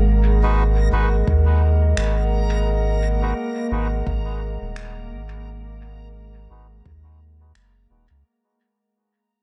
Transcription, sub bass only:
0, 0, Header, 1, 2, 480
1, 0, Start_track
1, 0, Tempo, 697674
1, 1836, Time_signature, 4, 2, 24, 8
1, 6484, End_track
2, 0, Start_track
2, 0, Title_t, "Sub bass"
2, 0, Program_c, 0, 38
2, 0, Note_on_c, 0, 32, 80
2, 617, Note_off_c, 0, 32, 0
2, 636, Note_on_c, 0, 32, 95
2, 852, Note_off_c, 0, 32, 0
2, 877, Note_on_c, 0, 39, 82
2, 1337, Note_off_c, 0, 39, 0
2, 1356, Note_on_c, 0, 32, 78
2, 2297, Note_off_c, 0, 32, 0
2, 2557, Note_on_c, 0, 32, 92
2, 2773, Note_off_c, 0, 32, 0
2, 2797, Note_on_c, 0, 32, 78
2, 3150, Note_off_c, 0, 32, 0
2, 3176, Note_on_c, 0, 27, 84
2, 3517, Note_on_c, 0, 32, 79
2, 3527, Note_off_c, 0, 27, 0
2, 4457, Note_off_c, 0, 32, 0
2, 4476, Note_on_c, 0, 32, 91
2, 4692, Note_off_c, 0, 32, 0
2, 4716, Note_on_c, 0, 39, 83
2, 5177, Note_off_c, 0, 39, 0
2, 5197, Note_on_c, 0, 30, 76
2, 5412, Note_off_c, 0, 30, 0
2, 5436, Note_on_c, 0, 27, 95
2, 5559, Note_off_c, 0, 27, 0
2, 5577, Note_on_c, 0, 37, 90
2, 5665, Note_off_c, 0, 37, 0
2, 6484, End_track
0, 0, End_of_file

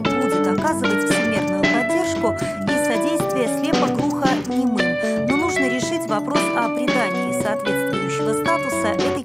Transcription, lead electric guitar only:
0, 0, Header, 1, 2, 480
1, 0, Start_track
1, 0, Key_signature, 2, "major"
1, 0, Tempo, 525394
1, 51, Time_signature, 5, 2, 24, 8
1, 8391, End_track
2, 0, Start_track
2, 0, Title_t, "Lead electric guitar"
2, 0, Program_c, 0, 29
2, 54, Note_on_c, 0, 69, 99
2, 498, Note_off_c, 0, 69, 0
2, 778, Note_on_c, 0, 70, 80
2, 1014, Note_on_c, 0, 74, 82
2, 1020, Note_off_c, 0, 70, 0
2, 1492, Note_off_c, 0, 74, 0
2, 1496, Note_on_c, 0, 76, 103
2, 2453, Note_off_c, 0, 76, 0
2, 2456, Note_on_c, 0, 74, 77
2, 4332, Note_off_c, 0, 74, 0
2, 4384, Note_on_c, 0, 74, 73
2, 4841, Note_on_c, 0, 78, 82
2, 4867, Note_off_c, 0, 74, 0
2, 5082, Note_on_c, 0, 76, 73
2, 5089, Note_off_c, 0, 78, 0
2, 5529, Note_off_c, 0, 76, 0
2, 5807, Note_on_c, 0, 74, 82
2, 6252, Note_off_c, 0, 74, 0
2, 6286, Note_on_c, 0, 73, 91
2, 6970, Note_off_c, 0, 73, 0
2, 7004, Note_on_c, 0, 71, 74
2, 7228, Note_off_c, 0, 71, 0
2, 7249, Note_on_c, 0, 69, 71
2, 7695, Note_off_c, 0, 69, 0
2, 7728, Note_on_c, 0, 73, 75
2, 8391, Note_off_c, 0, 73, 0
2, 8391, End_track
0, 0, End_of_file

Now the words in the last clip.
будет оказывать всемерную поддержку и содействие слепо-глухо-немым, но нужно решить вопрос о придании соответствующего статуса этой